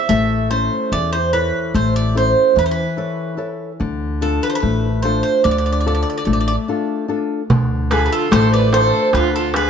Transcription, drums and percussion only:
7.50 darbuka dum
7.91 darbuka tek
8.32 darbuka tek
8.73 darbuka tek
8.93 darbuka tek
9.13 darbuka tek
9.34 darbuka tek
9.54 darbuka tek

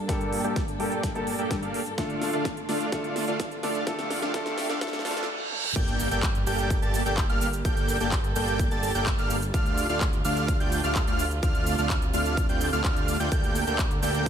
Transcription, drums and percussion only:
0.09 kick, snare, closed hi-hat
0.21 closed hi-hat
0.33 open hi-hat
0.44 closed hi-hat
0.56 kick, snare, closed hi-hat
0.68 closed hi-hat
0.80 open hi-hat
0.92 closed hi-hat
1.03 kick, snare, closed hi-hat
1.15 closed hi-hat
1.27 open hi-hat
1.39 closed hi-hat
1.51 kick, snare, closed hi-hat
1.63 closed hi-hat
1.74 open hi-hat
1.86 closed hi-hat
1.98 kick, snare, closed hi-hat
2.10 closed hi-hat
2.22 snare, open hi-hat
2.33 closed hi-hat
2.45 kick, snare, closed hi-hat
2.57 closed hi-hat
2.69 snare, open hi-hat
2.81 closed hi-hat
2.92 kick, snare, closed hi-hat
3.04 closed hi-hat
3.16 snare, open hi-hat
3.28 closed hi-hat
3.40 kick, snare, closed hi-hat
3.51 closed hi-hat
3.63 snare, open hi-hat
3.75 closed hi-hat
3.87 kick, snare, closed hi-hat
3.99 snare, closed hi-hat
4.10 snare, open hi-hat
4.22 snare, closed hi-hat
4.34 kick, snare, closed hi-hat
4.46 snare, closed hi-hat
4.58 snare, open hi-hat
4.70 snare, closed hi-hat
4.81 kick, snare, closed hi-hat
4.87 snare
4.93 snare, closed hi-hat
4.99 snare
5.05 snare, open hi-hat
5.11 snare
5.17 snare, closed hi-hat
5.23 snare
5.52 high tom
5.64 mid tom
5.76 kick, closed hi-hat, crash, shaker
5.88 closed hi-hat, shaker
6.00 open hi-hat, shaker
6.11 closed hi-hat, shaker
6.23 kick, clap, closed hi-hat, shaker
6.35 closed hi-hat, shaker
6.47 open hi-hat, shaker
6.59 closed hi-hat, shaker
6.70 kick, closed hi-hat, shaker
6.82 closed hi-hat, shaker
6.94 open hi-hat, shaker
7.06 closed hi-hat, shaker
7.17 kick, clap, closed hi-hat, shaker
7.30 closed hi-hat, shaker
7.41 open hi-hat, shaker
7.53 closed hi-hat, shaker
7.65 kick, closed hi-hat, shaker
7.77 closed hi-hat, shaker
7.89 open hi-hat, shaker
8.00 closed hi-hat, shaker
8.12 kick, clap, closed hi-hat, shaker
8.24 closed hi-hat, shaker
8.36 open hi-hat, shaker
8.48 closed hi-hat, shaker
8.59 kick, closed hi-hat, shaker
8.71 closed hi-hat, shaker
8.83 open hi-hat, shaker
8.95 closed hi-hat, shaker
9.06 kick, clap, closed hi-hat, shaker
9.18 closed hi-hat, shaker
9.30 open hi-hat, shaker
9.42 closed hi-hat, shaker
9.54 kick, closed hi-hat, shaker
9.66 closed hi-hat, shaker
9.78 open hi-hat, shaker
9.89 closed hi-hat, shaker
10.01 kick, clap, closed hi-hat, shaker
10.13 closed hi-hat, shaker
10.25 open hi-hat, shaker
10.37 closed hi-hat, shaker
10.48 kick, closed hi-hat, shaker
10.60 closed hi-hat, shaker
10.72 open hi-hat, shaker
10.84 closed hi-hat, shaker
10.95 kick, clap, closed hi-hat, shaker
11.07 closed hi-hat, shaker
11.19 open hi-hat, shaker
11.31 closed hi-hat, shaker
11.43 kick, closed hi-hat, shaker
11.55 closed hi-hat, shaker
11.66 open hi-hat, shaker
11.78 closed hi-hat, shaker
11.90 kick, clap, closed hi-hat, shaker
12.02 closed hi-hat, shaker
12.14 open hi-hat, shaker
12.26 closed hi-hat, shaker
12.37 kick, closed hi-hat, shaker
12.49 closed hi-hat, shaker
12.61 open hi-hat, shaker
12.73 closed hi-hat, shaker
12.84 kick, clap, closed hi-hat, shaker
12.96 closed hi-hat, shaker
13.08 open hi-hat, shaker
13.20 closed hi-hat, shaker
13.32 kick, closed hi-hat, shaker
13.44 closed hi-hat, shaker
13.55 open hi-hat, shaker
13.67 closed hi-hat, shaker
13.79 kick, clap, closed hi-hat, shaker
13.91 closed hi-hat, shaker
14.03 open hi-hat, shaker
14.15 closed hi-hat, shaker
14.26 kick, closed hi-hat, shaker

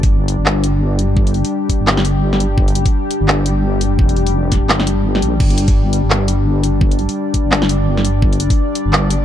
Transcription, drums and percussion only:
0.03 kick, open hi-hat
0.28 closed hi-hat
0.46 clap
0.64 closed hi-hat
0.99 closed hi-hat
1.17 kick
1.27 closed hi-hat
1.34 open hi-hat
1.45 open hi-hat
1.69 kick, closed hi-hat
1.87 clap, snare
1.97 snare
2.05 closed hi-hat
2.33 snare
2.40 closed hi-hat
2.58 kick
2.68 closed hi-hat
2.75 closed hi-hat
2.86 kick, open hi-hat
3.11 closed hi-hat
3.28 clap
3.46 closed hi-hat
3.81 closed hi-hat
3.99 kick
4.09 closed hi-hat
4.16 open hi-hat
4.27 open hi-hat
4.52 kick, snare, closed hi-hat
4.69 clap, snare
4.80 snare
4.87 closed hi-hat
5.15 snare
5.22 closed hi-hat
5.40 kick, crash
5.50 closed hi-hat
5.58 closed hi-hat
5.68 kick, open hi-hat
5.93 closed hi-hat
6.10 clap
6.28 closed hi-hat
6.64 closed hi-hat
6.81 kick
6.91 closed hi-hat
6.99 open hi-hat
7.09 open hi-hat
7.34 kick, closed hi-hat
7.52 clap, snare
7.62 snare
7.69 closed hi-hat
7.97 snare
8.05 closed hi-hat
8.22 kick
8.33 closed hi-hat
8.40 closed hi-hat
8.50 kick, open hi-hat
8.75 closed hi-hat
8.93 clap
9.10 closed hi-hat

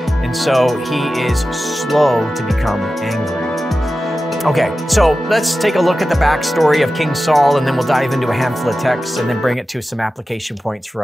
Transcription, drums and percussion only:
0.08 kick, cabasa
0.54 cabasa
0.68 cabasa
0.85 cabasa
1.15 cabasa
1.29 kick, cabasa
1.76 cabasa
1.90 cross-stick, cabasa
2.36 cabasa
2.50 kick, cabasa
2.67 cabasa
2.97 cabasa
3.11 cabasa
3.27 cabasa
3.58 cabasa
3.71 kick, cabasa
3.88 cabasa
4.18 cabasa
4.32 cross-stick, cabasa
4.78 cabasa
4.92 kick, cabasa
5.39 cabasa
5.53 cabasa
5.69 cabasa
5.99 cabasa
6.13 kick, cabasa
6.60 cabasa
6.74 cross-stick, cabasa
7.20 cabasa
7.35 cabasa
7.51 cabasa
7.81 cabasa
7.95 cabasa
8.11 cabasa
8.41 cabasa
8.56 cabasa
8.72 cabasa
9.02 cabasa
9.16 cross-stick, cabasa

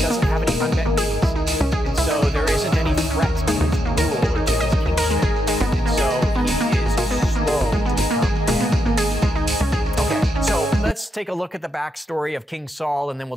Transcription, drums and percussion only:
0.11 shekere
0.22 kick, shekere
0.36 shekere
0.47 open hi-hat, shekere
0.60 shekere
0.72 kick, shekere
0.85 shekere
0.98 open hi-hat, shekere
1.10 shekere
1.22 kick, shekere
1.36 shekere
1.47 open hi-hat, shekere
1.60 shekere
1.72 kick, shekere
1.86 shekere
1.98 open hi-hat, shekere
2.11 shekere
2.22 kick, shekere
2.36 shekere
2.47 open hi-hat, shekere
2.61 shekere
2.72 kick, shekere
2.87 shekere
2.98 open hi-hat, shekere
3.10 shekere
3.22 kick, shekere
3.35 shekere
3.48 open hi-hat, shekere
3.61 shekere
3.72 kick, shekere
3.85 shekere
3.97 open hi-hat, shekere
4.11 shekere
4.22 kick, shekere
4.36 shekere
4.47 open hi-hat, shekere
4.61 shekere
4.72 kick, shekere
4.85 shekere
4.97 open hi-hat, shekere
5.11 shekere
5.22 kick, shekere
5.36 shekere
5.47 open hi-hat, shekere
5.60 shekere
5.72 kick, shekere
5.86 shekere
5.97 open hi-hat, shekere
6.10 shekere
6.22 kick, shekere
6.35 shekere
6.47 open hi-hat, shekere
6.61 shekere
6.72 kick, shekere
6.85 shekere
6.97 open hi-hat, shekere
7.11 shekere
7.22 kick, shekere
7.36 shekere
7.47 open hi-hat, shekere
7.60 shekere
7.72 kick, shekere
7.86 shekere
7.97 open hi-hat, shekere
8.10 shekere
8.22 kick, shekere
8.35 shekere
8.47 open hi-hat, shekere
8.60 shekere
8.72 kick, shekere
8.86 shekere
8.97 open hi-hat, shekere
9.10 shekere
9.22 kick, shekere
9.35 shekere
9.48 open hi-hat, shekere
9.60 shekere
9.72 kick, shekere
9.86 shekere
9.97 open hi-hat, shekere
10.10 shekere
10.22 kick, shekere
10.35 shekere
10.47 open hi-hat, shekere
10.60 shekere
10.72 kick, shekere
10.85 shekere

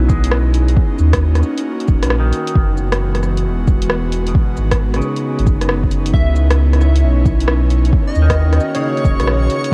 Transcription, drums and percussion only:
0.09 kick, cabasa
0.24 closed hi-hat
0.31 cross-stick
0.54 closed hi-hat, cabasa
0.68 closed hi-hat
0.77 kick
0.98 cabasa
1.13 kick, cross-stick, closed hi-hat
1.35 cross-stick, closed hi-hat
1.43 cabasa
1.58 closed hi-hat
1.80 closed hi-hat
1.88 kick, cabasa
2.03 cross-stick, closed hi-hat
2.10 cross-stick
2.33 closed hi-hat, cabasa
2.47 closed hi-hat
2.55 kick
2.77 cabasa
2.92 cross-stick, closed hi-hat
3.15 cross-stick, closed hi-hat
3.23 cross-stick, cabasa
3.37 closed hi-hat
3.67 kick, cabasa
3.82 closed hi-hat
3.90 cross-stick
4.12 closed hi-hat, cabasa
4.27 closed hi-hat
4.35 kick
4.57 cabasa
4.71 kick, cross-stick, closed hi-hat
4.94 cross-stick, closed hi-hat
5.02 cabasa
5.16 closed hi-hat
5.39 closed hi-hat
5.47 kick, cabasa
5.61 cross-stick, closed hi-hat
5.69 cross-stick
5.83 kick
5.91 closed hi-hat, cabasa
6.06 closed hi-hat
6.14 kick
6.36 cabasa
6.51 cross-stick, closed hi-hat
6.73 cross-stick, closed hi-hat
6.81 cross-stick, cabasa
6.96 closed hi-hat
7.25 kick, cabasa
7.41 closed hi-hat
7.48 cross-stick
7.70 closed hi-hat, cabasa
7.85 closed hi-hat
7.93 kick
8.15 cabasa
8.30 kick, cross-stick, closed hi-hat
8.53 cross-stick, closed hi-hat
8.60 cabasa
8.75 closed hi-hat
8.97 closed hi-hat
9.05 kick, cabasa
9.20 cross-stick, closed hi-hat
9.27 cross-stick
9.50 closed hi-hat, cabasa
9.64 closed hi-hat

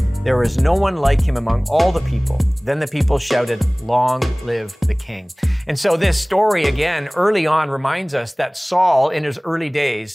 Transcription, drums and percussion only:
0.15 shaker
0.45 shaker
0.58 kick, shaker
0.75 shaker
1.05 shaker
1.19 kick, shaker
1.36 shaker
1.66 shaker
1.79 kick, snare, shaker
1.96 shaker
2.26 shaker
2.40 kick, shaker
2.57 shaker
2.87 shaker
3.01 kick, shaker
3.17 shaker
3.31 snare
3.47 shaker
3.61 kick, shaker
3.78 shaker
4.08 shaker
4.22 kick, snare, shaker
4.38 shaker
4.69 shaker
4.82 kick, shaker
4.99 shaker
5.29 shaker
5.43 kick, shaker
5.60 shaker
5.90 shaker
6.04 kick, shaker
6.20 shaker
6.51 shaker
6.64 kick, snare, shaker
6.81 shaker
7.11 shaker

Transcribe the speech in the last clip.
There is no one like him among all the people. Then the people shouted, Long live the king. And so this story, again, early on reminds us that Saul, in his early days,